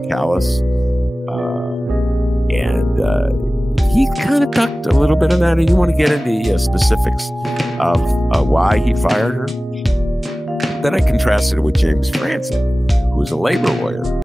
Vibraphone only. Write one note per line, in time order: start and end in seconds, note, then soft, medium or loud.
0.00 0.38 C5 medium
0.38 1.47 B4 medium
3.79 4.36 G5 medium
4.40 4.94 F5 medium
4.92 5.31 D#5 medium
5.30 5.69 C5 medium
5.68 6.01 D#5 medium
6.01 6.06 E5 medium
6.06 6.63 F5 medium
6.67 6.82 G5 loud
6.81 9.05 G#5 medium
9.86 10.49 D5 medium
10.48 11.01 F5 loud
10.99 11.38 D#5 medium
11.38 12.16 A#4 loud
12.14 12.53 C5 medium
12.52 12.91 D5 loud
12.90 14.22 F5 medium